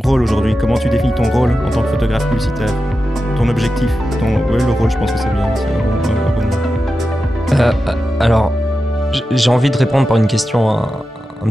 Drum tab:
HH |--------|--------|--------|--------|
SH |-x-x-x-x|-x-x-x-x|-x-x-x-x|-x-x-x-x|
FT |--------|--------|--------|--------|
BD |o-o-o-o-|o-o-o-o-|o-o-o-o-|o-o-o-o-|

HH |o-------|--------|
SH |--------|--------|
FT |o-------|--------|
BD |o-------|--------|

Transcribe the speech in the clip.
rôle aujourd'hui? Comment tu définis ton rôle en tant que photographe publicitaire? Ton objectif Ton ouais, le rôle, je pense que c'est bien, c'est un bon un, bon mot. Euh, alors j'ai envie de répondre par une question un,